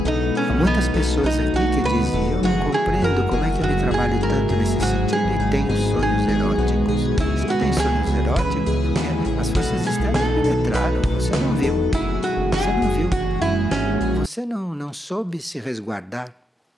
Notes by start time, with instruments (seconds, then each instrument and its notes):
Already playing: twelve-string acoustic guitar B3 E4, ambient pad B3
0.04 analog synth bass B1, twelve-string acoustic guitar B2 A4, ambient pad D#3 F#3 A3 F#4, resonator guitar played with a steel bar D#4
0.35 twelve-string acoustic guitar B3, resonator guitar played with a steel bar C#4
0.50 analog synth bass B1
0.64 analog synth bass B1, resonator guitar played with a steel bar B3, twelve-string acoustic guitar D#4
0.94 analog synth bass B1, twelve-string acoustic guitar A4
1.24 analog synth bass B1, twelve-string acoustic guitar D#4, resonator guitar played with a steel bar D#4
1.53 analog synth bass B1, resonator guitar played with a steel bar F#4, twelve-string acoustic guitar A4
1.83 analog synth bass C#2, twelve-string acoustic guitar B3, resonator guitar played with a steel bar B4
2.13 analog synth bass E1, twelve-string acoustic guitar A4
2.42 analog synth bass F#1, ambient pad C#3 G#3 A#3 E4, twelve-string acoustic guitar F#3 G#4, resonator guitar played with a steel bar F#4
2.72 twelve-string acoustic guitar E4, resonator guitar played with a steel bar G#4
2.87 analog synth bass F#1
3.02 analog synth bass F#1, twelve-string acoustic guitar F#4, resonator guitar played with a steel bar A#4
3.31 analog synth bass F#1, twelve-string acoustic guitar G#4
3.61 analog synth bass F#1, twelve-string acoustic guitar F#4, resonator guitar played with a steel bar F#4
3.91 analog synth bass F#1, twelve-string acoustic guitar G#4, resonator guitar played with a steel bar G#4
4.21 analog synth bass G#1, twelve-string acoustic guitar E4, resonator guitar played with a steel bar A#4
4.50 analog synth bass F#1, twelve-string acoustic guitar G#4
4.79 analog synth bass G#1, twelve-string acoustic guitar G#2 G#4, ambient pad D#3 B3 F#4, resonator guitar played with a steel bar F#4
5.10 twelve-string acoustic guitar B3, resonator guitar played with a steel bar G#4
5.24 analog synth bass G#1
5.39 analog synth bass G#1, twelve-string acoustic guitar D#4
5.69 analog synth bass G#1, twelve-string acoustic guitar G#4
5.98 analog synth bass G#1, twelve-string acoustic guitar D#4
6.03 resonator guitar played with a steel bar G#4
6.28 analog synth bass G#1, twelve-string acoustic guitar G#4
6.57 analog synth bass B1, twelve-string acoustic guitar B3
6.87 analog synth bass B1, twelve-string acoustic guitar G#4
7.18 analog synth bass C#2, twelve-string acoustic guitar C#3 G#4, ambient pad C#3 E3 E4, resonator guitar played with a steel bar E4, kick, closed hi-hat
7.48 twelve-string acoustic guitar B3, resonator guitar played with a steel bar F#4, closed hi-hat
7.62 analog synth bass C#2
7.77 analog synth bass C#2, twelve-string acoustic guitar E4, resonator guitar played with a steel bar G#4, snare, closed hi-hat
8.07 analog synth bass C#2, twelve-string acoustic guitar G#4, closed hi-hat
8.36 analog synth bass C#2, twelve-string acoustic guitar E4, resonator guitar played with a steel bar B4, kick, closed hi-hat
8.66 analog synth bass C#2, twelve-string acoustic guitar G#4, closed hi-hat
8.96 analog synth bass D#2, twelve-string acoustic guitar B3, snare, closed hi-hat
9.25 analog synth bass A1, twelve-string acoustic guitar G#4, closed hi-hat
9.55 analog synth bass B1, twelve-string acoustic guitar B2 A4, ambient pad D#3 F#3 A3 F#4, resonator guitar played with a steel bar F#4, kick, closed hi-hat
9.85 twelve-string acoustic guitar B3, resonator guitar played with a steel bar G#4, closed hi-hat
10.00 analog synth bass B1
10.14 analog synth bass B1, twelve-string acoustic guitar D#4, resonator guitar played with a steel bar A4, snare, closed hi-hat
10.44 analog synth bass B1, twelve-string acoustic guitar A4, closed hi-hat
10.74 analog synth bass B1, twelve-string acoustic guitar D#4, resonator guitar played with a steel bar B4, closed hi-hat
11.03 analog synth bass B1, twelve-string acoustic guitar A4, kick, closed hi-hat
11.33 analog synth bass C#2, twelve-string acoustic guitar B3, snare, closed hi-hat
11.63 analog synth bass E1, twelve-string acoustic guitar A4, closed hi-hat
11.93 analog synth bass F#1, ambient pad E3 G#3 A#3 C#4, twelve-string acoustic guitar F#3 G#4, resonator guitar played with a steel bar E4, kick, closed hi-hat
12.23 twelve-string acoustic guitar E4, resonator guitar played with a steel bar F#4, closed hi-hat
12.37 analog synth bass F#1
12.51 analog synth bass F#1, twelve-string acoustic guitar F#4, resonator guitar played with a steel bar G#4, snare, closed hi-hat
12.81 analog synth bass F#1, twelve-string acoustic guitar G#4, closed hi-hat
13.12 analog synth bass F#1, twelve-string acoustic guitar F#4, resonator guitar played with a steel bar F#4, kick, closed hi-hat
13.41 analog synth bass F#1, resonator guitar played with a steel bar E4, twelve-string acoustic guitar G#4, closed hi-hat
13.71 analog synth bass G#1, resonator guitar played with a steel bar C#4, twelve-string acoustic guitar E4, snare, closed hi-hat
14.00 analog synth bass A#1, twelve-string acoustic guitar G#4, closed hi-hat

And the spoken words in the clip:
há muitas pessoas aqui que dizem: Eu não compreendo como é que eu me trabalho tanto nesse sentido e tenho sonhos eróticos. Você tem sonhos eróticos porque as forças externas penetraram, você não viu. Você não viu. Você não, não soube se resguardar.